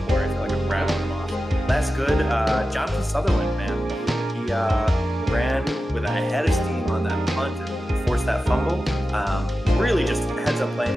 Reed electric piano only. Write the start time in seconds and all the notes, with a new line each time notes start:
Already playing: G#3 C4 D4 D#4 F4
0.08 G#3 C4 D#4 G4
0.48 G#3 C4 D#4 G4
2.07 G#3 C4 D#4 G4
3.27 G#3 C4 D4 F4
3.67 A#3 C4 D4 G#4
5.26 G#3 C4 D4 G#4
6.46 G#3 C4 D#4 G4
6.86 G#3 C4 D#4 G4
8.46 G#3 C4 D#4 G4
9.65 G#3 C4 D4 F4
10.05 A#3 C4 D4 G#4